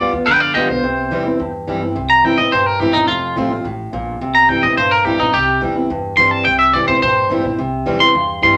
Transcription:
Already playing: D5
0.00 D2 G3 B3 F4
0.13 E2 B3 F4
0.26 F2 D3 B4 G5
0.40 D5 F5
0.54 E2 G3 B3 F4 G4 D#5
0.69 B1 B3 F4 C5
0.83 C2 C3
1.11 E2 E3 G3 C4 E4
1.26 C4 E4
1.40 E2 G2
1.67 G2 E3 G3 C4 E4
1.81 C4 E4
1.95 C2 C3
2.10 A#5
2.24 G2 E3 G3 C4 E4 G5
2.38 A2 C4 E4 D#5
2.52 G2 A#2 C5
2.66 A#4
2.80 A2 E3 G3 C4 E4 G4
2.93 A#2 C4 D#4 E4
3.08 F1 F2 F4
3.36 A1 F3 A3 C4 F4
3.50 C4 F4
3.64 A1 A2
3.93 A#1 A#2
4.21 C2 C3
4.35 A#5
4.49 G2 E3 G3 C4 E4 G5
4.63 A2 C4 E4 D#5
4.77 G2 A#2 C5
4.91 A#4
5.05 A2 E3 G3 C4 E4 G4
5.20 A#2 C4 D#4 E4
5.34 C2 C3 G4
5.61 E2 E3 G3 C4 E4
5.75 C4 E4
5.90 E2 G2
6.17 G2 E3 G3 C4 E4 C6
6.31 A5
6.45 C2 C3 G5
6.59 E5
6.74 G2 E3 G3 C4 E4 D5
6.88 A2 C4 E4 C5
7.02 G2 A#2 C5
7.30 A2 E3 G3 C4 E4
7.45 A#2 C4 E4
7.58 C2 C3
7.86 E2 E3 G3 C4 E4
8.00 C4 E4 C6
8.15 E2 G2
8.42 G2 E3 G3 C4 E4 C6

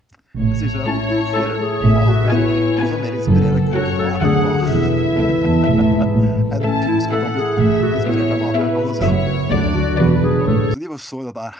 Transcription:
0.38 A1 A2 C#5
0.63 A3
0.87 A3 C#4 E4 E5 A5
1.10 E4 A5
1.34 A3 E4 A4 A5
1.59 A3 G#4
1.82 A1 A2 E5
2.08 B3 F#4
2.30 B3 E4 B4 C#5 G#5
2.55 G#5
2.78 B3 E4 B4 G#5
3.02 G#4
3.26 F#1 F#2 A4
3.51 C#4
3.74 C#4 F#4 A4 C#5 F#5
3.99 A4 F#5
4.21 D2 D3 D4 G#4 A4 F#5
4.46 F#4 A4
4.61 F#4
4.70 E1 E2 E3 E4 E5
4.95 E4
5.18 C#2 B3 A4 B4 E5
5.42 E2 A5
5.66 E1 A2 E3 B3 G#4 E5
5.91 G#2 E4 G#4
6.15 A1 A2
6.39 A3
6.62 A3 C#4 A4 E5 A5
6.87 E4 E5
7.11 A3 A4 E5 F#5
7.35 E4 G#4
7.59 A1 A2 E5
7.82 B3 F#4
8.06 B3 E4 G#4 C#5 E5
8.31 E5
8.54 B3 G#4 B4 E5
8.78 E4
9.02 F#1 F#2 A3 F#4 C#5 E5
9.26 E4 F#4
9.50 D2 D3 A3 D4 F#4 D5
9.74 D4 F#4
9.98 E1 E2 E3 G#3 F#4 B4 D5
10.23 D4 F#4 G#4
10.45 A1 A2 A4 C#5

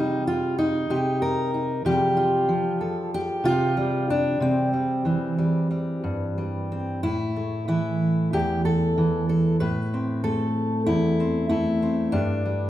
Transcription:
Already playing: C3 G3 D#4 G4
0.27 F4
0.58 D#4
0.90 C3 G4
1.22 A#4
1.54 D#4
1.85 C3 F3 G3 G4
2.17 F4
2.48 F3
2.81 A4
3.14 G4
3.44 C3 F4
3.77 G3
4.10 D4
4.40 C3 C4
4.73 G3
5.05 E3 G3
5.38 G3
5.71 G3
6.04 G2
6.38 G3
6.72 C4
7.03 A2 E4
7.36 A3
7.68 E3 E4
8.33 E2 G4
8.65 A4
8.98 E3
9.29 A4
9.60 A2 B4
9.94 C4
10.24 A3 A4
10.86 E2 E4
11.20 C4
11.49 A3 E4
11.82 C4
12.12 G2 D4
12.45 G3

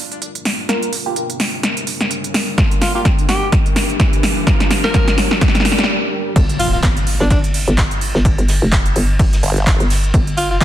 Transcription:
Already playing: G3 D4 F4 A#4, riser
0.12 closed hi-hat
0.22 closed hi-hat
0.35 closed hi-hat
0.45 snare, open hi-hat
0.69 A#3 F4 A#4, snare, closed hi-hat
0.82 closed hi-hat
0.93 open hi-hat
1.06 A#3 F4 G4
1.16 closed hi-hat
1.30 closed hi-hat
1.40 snare, open hi-hat
1.63 snare, closed hi-hat
1.77 closed hi-hat
1.87 open hi-hat
2.01 snare, closed hi-hat
2.11 closed hi-hat
2.24 closed hi-hat
2.34 snare, open hi-hat
2.58 A#3 F4 G4 A4, kick, snare, closed hi-hat
2.71 closed hi-hat
2.81 F4, snare, open hi-hat
2.95 A#3 F4 G4
3.05 kick, snare, closed hi-hat
3.19 closed hi-hat
3.29 G4, snare, open hi-hat
3.52 kick, snare, closed hi-hat
3.66 closed hi-hat
3.76 snare, open hi-hat
3.90 closed hi-hat
4.00 kick, snare, closed hi-hat
4.13 closed hi-hat
4.23 snare, open hi-hat
4.47 A#3 F4 A#4, kick, snare, closed hi-hat
4.60 snare, closed hi-hat
4.71 snare, open hi-hat
4.84 A#3 F4 G4 A#4, snare
4.94 kick, snare, closed hi-hat
5.08 snare, closed hi-hat
5.18 snare, open hi-hat
5.31 snare
5.41 kick, snare, closed hi-hat
5.48 snare
5.55 snare, closed hi-hat
5.60 snare
5.65 snare, open hi-hat
5.72 snare
5.79 snare, closed hi-hat
5.84 snare
6.36 G1 G3 D4 F4 A#4, kick, closed hi-hat, ride, impact
6.49 closed hi-hat
6.60 F4, open hi-hat, ride
6.73 F4, ride
6.83 G1, kick, snare, clap, closed hi-hat, ride
6.97 closed hi-hat
7.07 open hi-hat, ride
7.20 G1 D4, snare
7.30 D4, kick, closed hi-hat, ride
7.44 closed hi-hat
7.54 open hi-hat, ride
7.68 G1, closed hi-hat
7.78 kick, snare, clap, closed hi-hat, ride
7.91 closed hi-hat, ride
8.01 open hi-hat, ride
8.15 G1, snare
8.25 kick, closed hi-hat, ride
8.38 G1, closed hi-hat
8.48 snare, open hi-hat, ride
8.62 F1
8.72 kick, snare, clap, closed hi-hat
8.86 closed hi-hat
8.96 G1, open hi-hat, ride
9.19 kick, closed hi-hat, open hi-hat
9.33 snare, closed hi-hat
9.43 G1, open hi-hat, ride
9.57 closed hi-hat
9.67 kick, snare, clap, closed hi-hat, ride
9.80 G1, closed hi-hat
9.90 snare, open hi-hat, ride
10.04 closed hi-hat
10.14 G1 G4, kick, closed hi-hat, ride
10.27 closed hi-hat
10.37 F4, open hi-hat, ride
10.51 F4, ride
10.60 G1, kick, snare, clap, closed hi-hat, ride

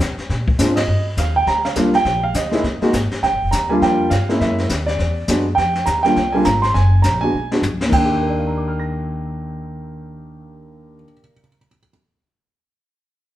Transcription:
0.00 C3, kick, snare
0.17 muted upright bass stroke, snare
0.29 A#2, brush sweep, kick, snare
0.48 kick
0.59 G#2 G#3 C4 D4 F4, kick, snare, hi-hat pedal
0.76 D#5, snare, ride
0.88 G2, brush sweep
1.17 D#2 F5, kick, snare, hi-hat pedal
1.36 G5
1.46 D2 A#5, brush sweep, kick, snare
1.65 F5, snare
1.75 C2 G3 A#3 D4 F4, kick, snare, hi-hat pedal
1.93 G5, snare
2.05 A#1, brush sweep, kick, snare
2.23 F5
2.34 D2 D#5, kick, snare, hi-hat pedal
2.51 G#3 A#3 D#4 E4, snare
2.63 C2, brush sweep, kick, snare
2.81 G#3 A#3 D#4 F#4, muted upright bass stroke, snare
2.93 G#1, kick, snare, hi-hat pedal
3.11 muted upright bass stroke, snare
3.22 C2 G5, brush sweep, kick, snare
3.32 G#1
3.42 F1
3.51 D#2 A#5, kick, snare, hi-hat pedal
3.70 G3 A#3 D4 F4 G#5
3.81 F2 G5, brush sweep, kick, snare
4.10 G2 F5, kick, snare, hi-hat pedal
4.29 G#3 A#3 C#4 E4, snare
4.40 F#2 E5, brush sweep, kick, snare
4.58 snare
4.69 D#2, kick, snare, hi-hat pedal
4.86 D5, snare
4.99 E2, brush sweep, kick, snare
5.28 F#2 G#3 B3 D4 F#4, kick, snare, hi-hat pedal
5.55 F2 G5, brush sweep, kick, snare
5.75 snare
5.86 D#2 A#5, kick, snare, hi-hat pedal
6.03 G3 A#3 D4 F4 G5, snare
6.16 C2, brush sweep, kick, snare
6.32 G3 A#3 D4 F4 G#5
6.45 G#1 A#5, kick, snare, hi-hat pedal
6.62 C6, snare
6.74 F#1 G#5, brush sweep, kick, snare
7.02 A#1 A#5, kick, snare, hi-hat pedal
7.21 G#3 B3 D4 F#4 G#5
7.33 B1
7.52 G#3 B3 D4 F#4, snare
7.62 C#2, floor tom, hi-hat pedal
7.81 D#2, snare
7.89 D#2 D#3, kick, crash
7.93 D4 G5
8.05 G4
8.23 A#4
8.30 D5
8.38 F5
8.47 A#5
8.57 D6
8.68 F6
8.80 A#6

